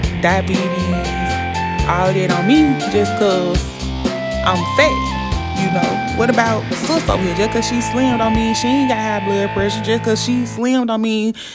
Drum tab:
CC |--------------|--------------|--------------|--------------|
HH |x-x-x-x-x-x-x-|x-x-x-x-x-x-x-|x-x-x-x-x-x-x-|x-x-x-x-------|
SD |----o-----o---|----o---------|----o---------|--o-o---oo-ooo|
T2 |--------------|--------------|--------------|--------------|
FT |--------------|--------------|--------------|--------------|
BD |o-------------|o-------------|o-------------|o-------------|

CC |x-------------|--------------|
HH |--------------|--------------|
SD |--------------|--------------|
T2 |--------o-----|--------------|
FT |---------o----|--------------|
BD |o---------o---|--------------|